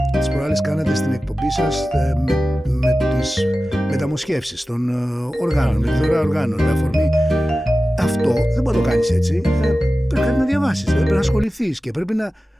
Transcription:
Already playing: C2 F5
0.14 C4 D#4 G4 D#5
0.32 C5
0.49 G2 D#5
0.85 G2 C4 D#4 G4 C5
1.22 G1
1.38 G5
1.56 B3 D4 G4 F5
1.74 D5
1.91 D2 F5
2.28 D2 B3 D4 G4 B4
2.65 C2
2.83 D#5
3.00 C4 D#4 G4
3.20 C5
3.37 G2 A#4
3.54 C5
3.72 G2 C4 D#4 G4
3.90 C5
5.33 A#4
5.51 C2 C5
5.87 C4 D#4 G4
6.04 A#4
6.23 G2
6.58 D#2 C4 D#4 G4 C5
6.94 D#2 D#5
7.13 D#5
7.30 A#3 D#4 G4
7.49 F5
7.66 A#1 D#5
8.01 G2 A#3 D#4 G4
8.20 A#4
8.30 D5
8.37 A#1 C5
8.73 A#3 D4 F4
8.91 A#4
9.09 F2
9.44 D2 A#3 D4 F4 C5
9.64 A#4
9.81 C2 C5
10.16 C4 D#4 G4 D#5
10.52 G2
10.87 D#2 C4 D#4 G4
11.07 A#4
11.23 C2 C5

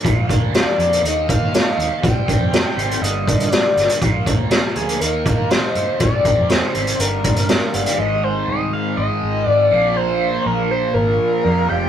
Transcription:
0.03 A#1 A#2 F3 A#3 D4 F4 A#4, kick, closed hi-hat
0.28 F3 A#3, kick, closed hi-hat
0.41 D2
0.53 A#2 F3 A#3 D5, snare, closed hi-hat
0.77 F2 F3 A#3, closed hi-hat
0.93 closed hi-hat
1.02 D#2 D#3 A#3 D#4 G4 D#5, closed hi-hat
1.28 A#3 D#4 F5, kick, closed hi-hat
1.40 D#3
1.52 D#3 A#3 D#4, snare, closed hi-hat
1.77 D#2, closed hi-hat
2.01 C2 C3 G3 C4 G4 C5 G5, kick, closed hi-hat
2.27 G3 C4, kick, closed hi-hat
2.39 F2
2.51 C3 G3 C4, snare, closed hi-hat
2.76 G#1 G3 C4, closed hi-hat
2.91 closed hi-hat
3.01 G1 G2 D3 G3 A#3 A#4 D#5, closed hi-hat
3.26 D3 G3, kick, closed hi-hat
3.39 G2, closed hi-hat
3.50 G2 D3 G3 D5, snare, closed hi-hat
3.77 G1, snare, closed hi-hat
3.89 closed hi-hat
4.00 A#1 A#2 F3 A#3 F4, kick, closed hi-hat
4.25 F3 A#3, kick, closed hi-hat
4.38 D2
4.50 A#2 F3 A#3, snare, closed hi-hat
4.75 D2 F3 A#3 G#4, closed hi-hat
4.89 closed hi-hat
5.00 D#2 D#3 A#3 D#4 G4 A#4, closed hi-hat
5.25 A#3 D#4, kick, closed hi-hat
5.38 D#3
5.50 D#3 A#3 D#4 C5, snare, closed hi-hat
5.75 G2, closed hi-hat
5.99 C2 C3 G3 C4 C5 D5, kick, closed hi-hat
6.24 G3 C4, kick, closed hi-hat
6.37 F2
6.48 C3 G3 C4 C5, snare, closed hi-hat
6.74 G#1 G3 C4, closed hi-hat
6.87 closed hi-hat
6.98 G1 G2 D3 G3 A#3 D4 G4 A#4, closed hi-hat
7.23 D3 G3, kick, closed hi-hat
7.36 G2, closed hi-hat
7.48 G2 D3 G3, snare, closed hi-hat
7.74 G1 F5, closed hi-hat
7.86 closed hi-hat
7.98 G#1 G#2 D#3 G#3 C4 D#4 F4 G#4 D#5
8.24 C5
8.48 C2 D#5
8.73 F5
8.97 G#1 D#5
9.22 G#1
9.46 G#2 D5
9.71 A#1 A#2 F3 A#3 D4 G#4 D5
9.97 C5
10.46 A#1 A#4
10.71 C5
10.94 G#1 A#4
11.44 F2 A#2 F3 A#3
11.68 F1 F2 C3 F3 G#3 C4 G5

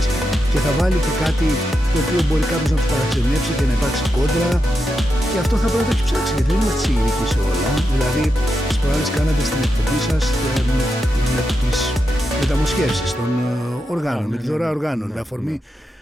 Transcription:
Already playing: F#1 F#3 A3 B3 D4 E4 F#4 B4
0.10 open hi-hat, ride
0.21 F#1 A3 B3 D4 F#4 B4, cross-stick, closed hi-hat
0.33 kick, snare, closed hi-hat, ride
0.45 closed hi-hat
0.56 F#1 A3 B3 D4 F#4 B4, open hi-hat, ride
0.68 closed hi-hat
0.80 kick, closed hi-hat, ride
0.91 F#1 A3 B3 D4 F#4 B4, closed hi-hat
1.03 F#1 A3 B3 D4 F#4 A4, open hi-hat, ride
1.15 closed hi-hat
1.26 kick, snare, closed hi-hat, ride
1.38 F#2 A3 B3 D4 F#4 B4, closed hi-hat
1.49 open hi-hat, ride
1.61 closed hi-hat
1.73 A1 A3 B3 C#4 E4 B4, kick, closed hi-hat, ride
1.84 closed hi-hat
1.96 open hi-hat, ride
2.08 A1 A3 B3 C#4 E4 B4, cross-stick, closed hi-hat
2.19 kick, snare, closed hi-hat, ride
2.31 closed hi-hat
2.42 A1 A3 B3 C#4 E4 B4, cross-stick, open hi-hat, ride
2.54 closed hi-hat
2.66 kick, closed hi-hat, ride
2.77 A1 A3 B3 C#4 E4 B4, cross-stick, snare, closed hi-hat
2.89 A1 A3 B3 C#4 E4 A4, open hi-hat, ride
3.01 closed hi-hat
3.12 kick, snare, closed hi-hat, ride
3.24 A1 A3 B3 C#4 E4 B4, closed hi-hat
3.36 open hi-hat, ride
3.47 closed hi-hat
3.59 B1 A3 B3 D4 F#4 B4, kick, closed hi-hat, ride
3.70 closed hi-hat
3.82 open hi-hat, ride
3.94 B1 A3 B3 D4 F#4 B4, cross-stick, closed hi-hat
4.05 kick, snare, closed hi-hat, ride
4.17 closed hi-hat
4.29 B1 A3 B3 D4 F#4 B4, open hi-hat, ride
4.40 closed hi-hat
4.52 kick, closed hi-hat, ride
4.63 B1 A3 B3 D4 F#4 B4, closed hi-hat
4.75 open hi-hat, ride
4.87 B1 A3 B3 D4 F#4 C#5, closed hi-hat
4.98 kick, snare, closed hi-hat, ride
5.10 B1 A3 B3 D4 F#4 A4, closed hi-hat
5.22 open hi-hat, ride
5.33 closed hi-hat
5.45 F#1 F#3 C#4 F#4 A4, kick, closed hi-hat, ride
5.57 closed hi-hat
5.68 open hi-hat, ride
5.80 F#1 C#4 F#4 A4, cross-stick, closed hi-hat
5.91 kick, snare, closed hi-hat, ride
6.03 closed hi-hat
6.15 F#1 C#4 F#4 A4, cross-stick, open hi-hat, ride
6.27 closed hi-hat
6.38 kick, closed hi-hat, ride
6.50 F#1 C#4 F#4 A4, cross-stick, snare, closed hi-hat
6.61 F#1 C#4 F#4 G#4, open hi-hat, ride
6.73 closed hi-hat
6.84 kick, snare, closed hi-hat, ride
6.96 F#1 C#4 F#4 A4, closed hi-hat
7.08 open hi-hat, ride
7.20 closed hi-hat
7.31 F#1 A3 B3 D4 E4 F#4 B4, kick, closed hi-hat, ride
7.43 closed hi-hat
7.54 open hi-hat, ride
7.66 F#1 A3 B3 D4 F#4 B4, cross-stick, closed hi-hat
7.77 kick, snare, closed hi-hat, ride
7.89 closed hi-hat
8.01 F#1 A3 B3 D4 F#4 B4, open hi-hat, ride
8.13 closed hi-hat
8.24 kick, closed hi-hat, ride
8.35 F#1 A3 B3 D4 F#4 B4, closed hi-hat
8.47 F#1 A3 B3 D4 F#4 A4, open hi-hat, ride
8.59 closed hi-hat
8.70 kick, snare, closed hi-hat, ride
8.82 F#2 A3 B3 D4 F#4 B4, closed hi-hat
8.94 open hi-hat, ride
9.05 closed hi-hat
9.17 A1 A3 B3 C#4 E4 B4, kick, closed hi-hat, ride
9.29 closed hi-hat
9.40 open hi-hat, ride
9.52 A1 A3 B3 C#4 E4 B4, cross-stick, closed hi-hat
9.63 kick, snare, closed hi-hat, ride
9.75 closed hi-hat
9.87 A1 A3 B3 C#4 E4 B4, cross-stick, open hi-hat, ride
9.99 closed hi-hat
10.10 kick, closed hi-hat, ride
10.22 A1 A3 B3 C#4 E4 B4, cross-stick, snare, closed hi-hat
10.33 A1 A3 B3 C#4 E4 A4, open hi-hat, ride
10.45 closed hi-hat
10.56 kick, snare, closed hi-hat, ride
10.68 A2 A3 B3 C#4 E4 B4, closed hi-hat
10.80 open hi-hat, ride
10.92 closed hi-hat
11.03 B1 A3 B3 D4 F#4 B4, kick, closed hi-hat, ride
11.15 closed hi-hat
11.26 open hi-hat, ride
11.38 B1 A3 B3 D4 F#4 B4, cross-stick, closed hi-hat
11.49 kick, snare, closed hi-hat, ride
11.61 closed hi-hat
11.73 B1 A3 B3 D4 F#4 B4, open hi-hat, ride
11.85 closed hi-hat
11.96 kick, closed hi-hat, ride
12.08 B1 A3 B3 D4 F#4 B4, closed hi-hat
12.19 open hi-hat, ride
12.31 B1 A3 B3 D4 F#4 C#5, closed hi-hat
12.43 kick, snare, closed hi-hat, ride
12.54 B1 A3 B3 D4 F#4 A4, closed hi-hat
12.66 open hi-hat, ride
12.78 closed hi-hat
12.89 F#1 F#3 C#4 F#4 A4 C#5, snare, clap, floor tom

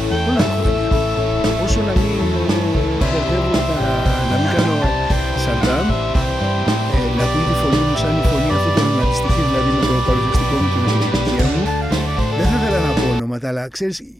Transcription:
Already playing: A2 E3 A3 C#4 E4 A4 C#5
0.11 E2 E4 A4 G5
0.15 A3 C#4
0.37 G2 A3 C#4 E4 E5, snare, open hi-hat
0.42 A4
0.64 A1 A3 C#4 E4 A4 E5, kick
0.91 A1 A2 E3 A3 C#4 E4 A4, kick, open hi-hat
1.17 A1 A3 C#4 E4 A4
1.43 A1 A3 C#4 E4 A4, snare, open hi-hat
1.68 G1 A3 C#4 E4 A4, kick
1.95 A1 A2 E3 A3 C#4 E4 A4, kick, open hi-hat
2.21 E2 A3 C#4 E4 A4
2.47 G2 A3 C#4 E4 A4, snare, open hi-hat
2.73 C#2 A3 C#4 E4 A4, kick
2.99 C2 C3 E3 G3 C4 D4 E4 G4 B4 C5 C#5 D5 E5, kick, crash
3.25 C2 G3 C4 D4 E4 G4 C5
3.52 C2 E3 G3 C4 D4 E4 G4 C5, snare, open hi-hat
3.78 A1 C4 D4 G4 G5
4.05 C2 C3 E3 G3 C4 D4 E4 G4 C5, kick, open hi-hat
4.30 G2 G3 D4 E4 G4 C5
4.34 C4
4.56 A2 E3 G3 C4 D4 E4 C5, snare, open hi-hat
4.60 G4
4.83 C2 G3 D4 E4 G4 C5 A5, kick
4.87 C4
5.09 C2 C3 E3 G3 C4 D4 E4 G4 C5 G5, kick, open hi-hat
5.35 C2 G3 C4 D4 E4 G4 C5
5.61 C2 E3 G3 C4 D4 E4 G4 C5 F#5, snare, open hi-hat
5.88 A1 C4 D4 G4 E5, kick
6.14 C2 C3 E3 G3 C4 D4 E4 G4 C5 E5 G5, kick, open hi-hat
6.39 G2 G3 D4 E4 G4 C5
6.43 C4
6.66 A2 E3 G3 C4 D4 E4 G4 C5, snare, open hi-hat
6.92 B1 B3 D4 G4 B4 D5, kick
7.18 B1 B2 G3 B3 D4 G4 B4 D5, open hi-hat
7.44 B1 B3 D4 G4 B4
7.60 snare
7.71 B1 G3 B3 D4 G4 B4, snare, open hi-hat
7.96 A1 B3 D4 G4 E5
8.23 B1 B2 G3 B3 D4 G4 B4, kick, open hi-hat
8.49 F#2 B3 D4 G4 B4 D5
8.76 A2 G3 B3 D4 G4 B4, snare, open hi-hat
9.01 B1 G4 B4, kick
9.05 B3 D4
9.26 B1 B2 G3 B3 D5, kick, open hi-hat
9.30 D4 G4 B4
9.54 B1 B3 D4 G4 B4
9.69 snare
9.80 B1 G3 B3 D4 G4 B4, snare, open hi-hat
10.06 A1 B3 D4 G4, kick
10.33 B1 B2 G3 B3 D4 G4 B4, kick, open hi-hat
10.59 F#2 B3 D4 G4 B4
10.85 A2 G3 B3 D4 G4 B4, snare
11.01 snare
11.11 B1 B3 D4 G4 B4, snare
11.27 snare
11.36 D2 D3 F#3 A3 D4 F#4 A4 D5, kick, crash
11.63 D2 A3 D4 F#4, snare, open hi-hat
11.67 A5
11.82 F5
11.90 D2 F#3 A3 D4 F#4 C5, snare, open hi-hat
12.07 D5
12.16 A2 A3 D4 F#4 C5, kick, open hi-hat
12.32 A4
12.43 D2 D3 F#3 A3 D4 F#4 A4, kick, open hi-hat
12.69 D2 A3 D4 F#4 D5, open hi-hat
12.94 B1 F#3 A3 D4 F#4, snare, open hi-hat

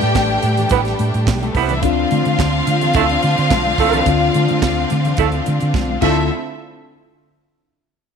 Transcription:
Already playing: G3 A3 D4 G4 B4 D5 G5
0.01 A2, closed hi-hat, high conga
0.15 A1, kick, snare, clap, muted conga
0.43 A2, closed hi-hat, high conga
0.57 closed hi-hat, low conga
0.69 A1 G3 B3 E4 B4, kick, closed hi-hat
0.85 snare, closed hi-hat
0.99 A2, closed hi-hat, muted conga, high conga
1.14 A2, closed hi-hat
1.27 B1, kick, snare, clap, muted conga, high conga
1.41 G3 G4, closed hi-hat, high conga
1.48 A3 A4
1.54 C2 G3 B3 E4 B4, kick, open hi-hat, muted conga
1.62 C4 C5
1.69 D4 D5, closed hi-hat, low conga
1.76 E4 E5
1.82 D2 D3 C4 D4 F4 F5, kick, closed hi-hat, muted conga
2.11 D3, closed hi-hat, muted conga, high conga
2.25 D3, closed hi-hat, high conga
2.39 D2, kick, snare, clap, muted conga
2.67 D3, closed hi-hat, high conga
2.81 closed hi-hat, low conga
2.94 D2 F3 A3 E4 A4, kick, closed hi-hat, muted conga
3.09 closed hi-hat
3.22 D3, closed hi-hat, muted conga, high conga
3.38 D3, closed hi-hat
3.50 B1, kick, snare, clap, muted conga, high conga
3.66 high conga
3.78 C2 F3 A3 E4 A4, kick, open hi-hat
3.93 closed hi-hat, low conga
4.06 D2 D3 C4 D4 F4, kick, closed hi-hat, muted conga
4.34 D3, closed hi-hat, muted conga, high conga
4.48 D3, closed hi-hat, high conga
4.62 D2, kick, snare, clap
4.90 D3, closed hi-hat, muted conga, high conga
5.05 closed hi-hat, low conga
5.17 D2 F3 A3 E4 A4, kick, closed hi-hat, muted conga
5.32 closed hi-hat
5.46 D3, closed hi-hat, muted conga, high conga
5.60 D3, closed hi-hat
5.74 B1, kick, snare, muted conga, high conga
5.90 high conga
6.02 D2 D3 F3 A3 C4 E4 F4 A4 E5, kick, crash, high conga

